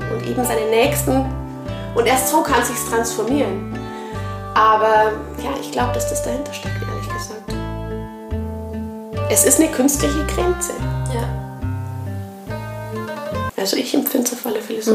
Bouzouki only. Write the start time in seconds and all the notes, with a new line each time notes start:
0.01 G4
0.44 D4
1.68 E4
2.08 D4
2.49 F#4
3.75 A4
4.15 G4
5.83 D4
6.66 G4
7.10 F4
7.52 E4
9.17 D4
10.00 G4
10.40 F4
10.82 D#4
12.50 D#4
12.96 F4
13.08 D#4
13.16 D4
13.26 D#4
13.35 C5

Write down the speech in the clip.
und eben seine Nächsten. Und erst so kann sich transformieren. Aber ja, ich glaube, dass das dahinter steckt, ehrlich gesagt. Es ist eine künstliche Grenze. Ja. Also ich empfinde es auf alle Fälle so.